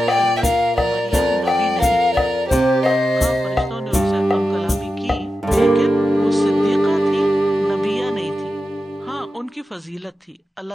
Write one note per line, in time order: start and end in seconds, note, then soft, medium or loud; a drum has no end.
0.00 1.09 A#2 medium
0.00 0.11 D5 loud
0.08 0.38 D5 medium
0.08 0.36 G5 loud
0.08 bombo rim medium
0.36 0.45 E5 medium
0.36 0.44 G5 medium
0.42 0.76 A#4 medium
0.42 0.76 F5 loud
0.42 bombo low medium
0.42 shaker loud
0.76 1.10 A#4 medium
0.76 1.09 D5 loud
0.76 bombo rim medium
0.76 bombo low medium
1.10 2.48 F2 medium
1.10 1.44 A#4 medium
1.10 1.44 D5 loud
1.10 bombo low medium
1.10 shaker medium
1.45 1.81 D5 medium
1.45 1.81 G5 loud
1.45 bombo rim medium
1.79 2.13 A#4 medium
1.79 2.15 F5 loud
1.79 bombo low medium
1.79 shaker loud
2.13 2.47 A#4 medium
2.13 2.48 D5 loud
2.17 bombo rim medium
2.17 bombo low medium
2.48 3.90 C3 medium
2.48 2.85 G4 medium
2.48 2.83 C5 loud
2.48 bombo low medium
2.48 shaker medium
2.82 3.65 C5 medium
2.82 3.64 D#5 loud
2.86 bombo rim medium
3.21 bombo low medium
3.21 shaker loud
3.57 bombo rim medium
3.57 bombo low medium
3.91 5.42 G2 medium
3.91 5.05 D4 medium
3.91 5.04 G4 medium
3.91 bombo low medium
3.91 shaker loud
4.31 bombo rim medium
4.69 bombo low medium
4.69 shaker loud
5.09 bombo rim medium
5.09 bombo low medium
5.43 9.19 G2 medium
5.47 9.24 D3 medium
5.47 9.27 D4 medium
5.47 9.27 G4 loud
5.47 bombo low medium
5.52 9.29 G3 medium
5.52 shaker medium
5.57 9.33 A#3 medium
5.62 9.38 D4 medium